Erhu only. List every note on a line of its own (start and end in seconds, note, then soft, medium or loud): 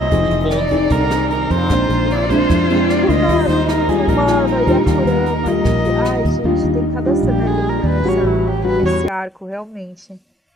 0.00 0.51 D#5 medium
0.53 0.93 D5 medium
0.92 1.31 A#4 medium
1.31 1.52 A#4 medium
1.51 2.13 C5 medium
2.12 2.32 D5 medium
2.30 2.89 C5 medium
2.91 3.08 D5 medium
3.10 3.46 D#5 medium
3.49 3.67 C5 medium
3.70 3.91 A#4 medium
3.89 4.11 G#4 medium
4.09 4.28 A#4 medium
4.30 4.47 G#4 medium
4.49 4.85 A#4 medium
4.89 5.50 A#4 medium
5.48 6.26 D#5 medium
7.29 7.49 G4 medium
7.47 7.71 G#4 medium
7.69 7.86 A#4 medium
7.89 8.10 B4 medium
8.09 8.26 C#5 medium
8.28 8.49 E4 soft
8.48 8.65 G4 medium
8.65 8.83 B4 medium
8.85 8.97 C#5 medium